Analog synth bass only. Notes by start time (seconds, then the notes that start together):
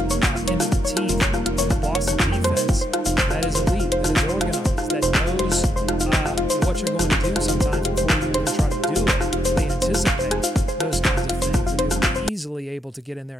Already playing: F1
0.23 F1
0.72 F1
1.09 F1
1.46 F1
1.83 F1
2.20 F2
2.69 F1
3.06 F1
3.43 F1
3.80 F1
4.16 F1
4.66 F1
5.02 F1
5.39 F1
5.76 F1
6.13 F1
6.62 F1
6.99 F1
7.36 F1
7.73 F1
8.10 F1
8.59 F1
8.96 F1
9.33 F1
9.70 F1
10.07 F1
10.56 F1
10.93 F1
11.29 F1
11.66 F1
12.03 F1